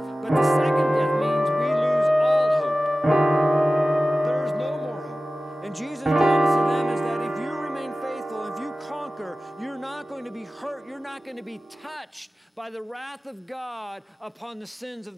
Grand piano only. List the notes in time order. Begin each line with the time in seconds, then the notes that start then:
Already playing: C3 G#3 C4 E4 A#4
0.29 D3 D#3
0.34 F4 G4
3.04 D3 D#3
3.09 F4 G4
6.06 D#3
6.11 D4
6.16 F4
6.21 G4